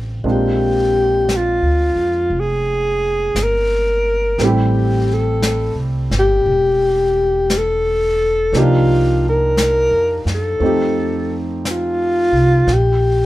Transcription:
0.00 0.21 A1 medium
0.00 0.25 G3 soft
0.00 0.25 A3 soft
0.00 0.23 C4 soft
0.00 0.24 D4 soft
0.00 0.25 F4 soft
0.24 1.58 A#1 medium
0.24 4.38 G#3 soft
0.24 4.39 A#3 soft
0.24 4.39 C4 soft
0.24 4.39 D4 soft
0.24 4.39 F4 soft
0.24 brush sweep soft
0.31 1.38 G4 medium
1.29 brush sweep soft
1.29 snare soft
1.29 hi-hat pedal soft
1.37 2.41 F4 medium
1.62 1.94 D2 soft
1.96 2.28 F2 medium
2.30 3.30 F1 medium
2.30 brush sweep soft
2.40 3.45 G#4 medium
3.35 4.34 G1 medium
3.35 brush sweep soft
3.35 snare soft
3.35 hi-hat pedal soft
3.43 4.46 A#4 medium
4.38 5.72 A1 medium
4.38 8.53 G3 soft
4.38 8.54 A3 soft
4.38 8.54 C4 soft
4.38 brush sweep soft
4.38 snare soft
4.43 8.55 E4 soft
4.43 8.56 G4 medium
4.43 5.15 G4 medium
5.14 5.78 A4 medium
5.42 brush sweep soft
5.42 snare soft
5.42 hi-hat pedal soft
5.75 6.08 C2 soft
6.11 6.43 G1 medium
6.11 snare soft
6.18 7.59 G4 medium
6.46 8.49 E1 medium
6.46 brush sweep soft
7.50 brush sweep soft
7.50 snare soft
7.50 hi-hat pedal soft
7.58 8.61 A4 medium
8.53 9.87 C2 medium
8.53 10.58 F3 soft
8.53 10.61 A#3 soft
8.53 10.62 D4 soft
8.53 brush sweep soft
8.53 snare soft
8.57 10.62 D#4 soft
8.57 9.25 F4 medium
8.57 10.63 G4 medium
9.29 10.26 A#4 medium
9.57 brush sweep soft
9.57 snare soft
9.57 hi-hat pedal soft
9.91 10.23 F2 soft
10.25 10.58 F#2 medium
10.25 snare soft
10.35 11.47 A4 medium
10.60 12.30 F2 medium
10.60 12.68 F3 soft
10.60 12.69 A3 soft
10.60 12.69 C4 soft
10.60 12.70 D#4 soft
10.60 brush sweep soft
10.66 12.71 G4 soft
11.65 brush sweep soft
11.65 snare soft
11.65 hi-hat pedal soft
11.70 12.75 F4 medium
12.32 12.65 C2 medium
12.67 13.25 A#1 medium
12.67 brush sweep soft
12.67 snare soft
12.73 13.25 G4 medium

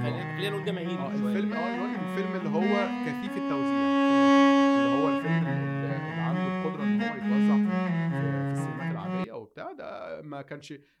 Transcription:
0.00 0.17 B2 medium
0.16 0.61 D#3 medium
0.63 0.85 F3 medium
0.85 1.07 F#3 medium
1.07 1.51 G#3 medium
1.52 1.74 A#3 medium
1.74 1.96 B3 medium
1.96 2.39 F#3 medium
2.41 2.61 G#3 medium
2.61 2.82 A#3 loud
2.82 3.25 B3 medium
3.26 5.23 C#4 loud
5.22 5.44 E3 loud
5.45 5.88 C#3 medium
5.88 6.11 D#3 medium
6.10 6.33 E3 medium
6.33 6.77 F#3 medium
6.78 7.00 G#3 medium
6.99 7.07 A#3 medium
7.22 7.66 G#3 loud
7.67 7.89 F#3 medium
7.89 8.12 E3 loud
8.12 8.56 C#3 medium
8.57 8.80 D#3 medium
8.79 8.87 E3 medium
9.02 9.24 F#3 medium

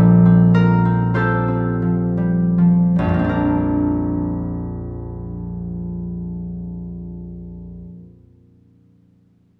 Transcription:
0.00 2.97 A#1 medium
0.00 3.29 A#2 loud
0.00 1.81 F3 medium
0.00 2.16 G3 medium
0.00 2.70 A#3 medium
0.00 0.24 C4 medium
0.00 1.58 D4 medium
0.00 0.53 F4 medium
0.00 1.15 A4 loud
0.00 0.53 A#4 loud
0.00 3.29 D5 loud
0.26 0.84 C4 medium
0.54 1.13 F4 medium
0.54 3.28 A#4 loud
0.85 1.47 C4 medium
1.14 5.04 F4 medium
1.14 3.36 G4 medium
1.14 3.36 A4 medium
1.14 5.05 C5 loud
1.48 3.18 C4 medium
1.82 2.57 F3 medium
2.17 2.95 G3 medium
2.58 3.08 F3 medium
2.96 7.81 A#1 medium
2.96 3.36 G3 soft
3.04 7.86 F2 medium
3.09 7.91 F3 medium
3.14 7.96 A#3 medium
3.19 8.01 C4 medium
3.24 8.07 D4 medium
3.29 8.11 A#4 medium

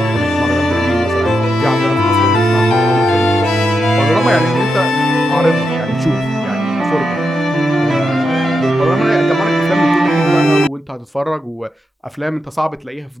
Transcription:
0.00 0.17 A2 medium
0.00 0.18 E4 medium
0.00 0.15 C#5 medium
0.00 1.21 A5 medium
0.16 1.27 F2 medium
0.16 0.73 D4 medium
0.16 1.23 D5 medium
0.71 0.91 E4 medium
0.89 1.07 F4 medium
1.07 1.27 G4 medium
1.25 1.63 A2 medium
1.25 2.37 E4 medium
1.25 1.33 C5 medium
1.25 1.42 A5 medium
1.43 1.50 B4 medium
1.43 1.96 E5 medium
1.61 1.99 C3 medium
1.61 1.79 A4 medium
1.80 1.88 G4 medium
1.98 2.35 G2 medium
1.98 2.16 F4 medium
1.98 2.36 B5 medium
2.17 2.24 G4 medium
2.34 2.72 A2 medium
2.34 3.44 F4 medium
2.34 3.46 A4 medium
2.34 2.72 A5 loud
2.71 3.08 B2 medium
2.71 3.10 G5 medium
3.08 3.46 G2 medium
3.08 3.44 F5 medium
3.44 3.81 G#2 medium
3.44 4.54 E4 medium
3.44 4.01 B4 medium
3.44 3.81 E5 medium
3.81 4.18 A2 medium
3.81 4.18 F5 medium
4.00 4.20 D5 medium
4.18 4.58 B2 medium
4.18 4.39 C5 medium
4.18 4.56 G#5 medium
4.37 4.57 B4 medium
4.56 4.93 C3 medium
4.56 5.67 C4 medium
4.56 5.12 A4 medium
4.56 5.67 A5 loud
4.94 5.30 D3 medium
5.13 5.30 B4 medium
5.31 5.68 E3 medium
5.31 5.49 C5 medium
5.51 5.68 D5 medium
5.69 5.76 E3 medium
5.69 5.77 B3 medium
5.69 6.76 E5 medium
5.87 6.42 C3 medium
5.87 5.95 A3 medium
6.06 6.24 G3 medium
6.25 6.45 A3 medium
6.43 6.81 G3 medium
6.43 6.61 B3 medium
6.62 6.82 C4 medium
6.80 7.18 F3 medium
6.80 7.00 D4 medium
6.80 7.91 D5 medium
6.99 7.19 B3 medium
7.16 7.53 E3 medium
7.16 7.36 C4 medium
7.35 7.55 D4 medium
7.53 7.91 D3 medium
7.53 7.74 E4 medium
7.72 7.89 F4 medium
7.90 8.26 C3 medium
7.90 7.97 E4 medium
7.90 8.09 E5 medium
8.08 8.64 C4 medium
8.08 8.26 F5 medium
8.26 8.62 E3 medium
8.26 8.46 G5 medium
8.44 8.61 F5 medium
8.62 9.00 C3 medium
8.62 8.98 G4 medium
8.62 8.69 E5 medium
8.80 10.05 D5 medium
8.98 9.34 D3 medium
8.98 9.36 F4 medium
9.34 9.73 E3 medium
9.34 9.70 E4 medium
9.71 10.09 F3 medium
9.71 10.09 D4 medium
10.07 10.26 E3 medium
10.07 10.25 E4 medium
10.07 10.67 G5 medium
10.07 10.67 E6 medium
10.26 10.67 D3 medium
10.26 10.44 F4 medium
10.44 10.64 G4 medium
10.63 10.67 E4 medium

